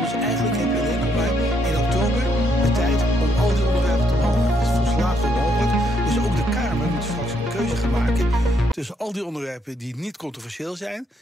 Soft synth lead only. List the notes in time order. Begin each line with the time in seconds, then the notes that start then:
0.03 F5
0.52 D#5
1.27 C#5
1.52 F5
2.01 C5
2.51 C#5
2.76 D#5
3.50 C#5
3.99 D#5
4.49 F5
5.23 G#5